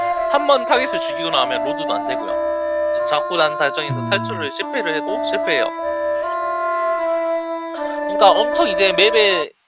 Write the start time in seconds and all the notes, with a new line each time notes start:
Already playing: F4 F5
0.16 E5
0.37 F5
0.54 E5
0.66 E4
0.72 D5
0.90 E5
1.10 D5
1.30 F5
1.44 D4 E5
1.67 D5
1.87 F5
2.04 E5
2.18 E4
2.25 D5
2.99 F4
3.80 E4
4.61 D4
5.05 E5
5.43 E4
5.82 D5
6.22 F4 E5
6.98 E4
7.77 D4 D5
8.51 E4
9.29 F4